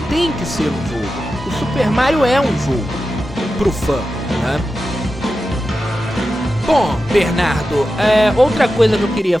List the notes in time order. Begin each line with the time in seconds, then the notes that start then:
Already playing: B3 D#4 F#4
0.08 B0 B1, kick, open hi-hat
0.26 snare
0.39 open hi-hat
0.54 E1 E2, open hi-hat
0.58 snare
0.85 B0 B1 D5, kick, open hi-hat
1.02 B0 B1 F#5, open hi-hat
1.20 A5
1.32 B0 B1, kick, open hi-hat
1.36 B5
1.49 D1 D2 B5, snare
1.78 mid tom
1.87 floor tom
1.95 B0 B1, kick, crash
2.42 D1 D2, snare, open hi-hat
2.71 B0 B1, kick
2.88 B0 B1, open hi-hat
3.18 B0 B1, kick
3.35 F#1 F#2, snare, open hi-hat
3.65 B0 B1, kick
3.82 B0 B1, kick, open hi-hat
4.29 D1 D2, snare, open hi-hat
4.57 B0 B1, kick
4.75 B0 B1, open hi-hat
5.04 B0 B1, kick
5.21 F#1 F#2, snare, open hi-hat
5.51 B0 B1, kick
5.68 A1 A2 A3 E4 A4 E5, kick, crash
6.15 B1 B2, snare, open hi-hat
6.44 A1 A2, kick
6.61 A1 A2, open hi-hat
6.92 A1 A2, kick
7.09 B1 B2, snare, open hi-hat
7.38 D#2 D#3, kick
7.55 A1 A2, kick, open hi-hat
7.99 B1 B2, open hi-hat
8.03 snare
8.31 A1 A2, kick
8.46 A1 A2, snare
8.64 snare
8.75 A1 A2
8.87 snare
8.92 B1 B2, snare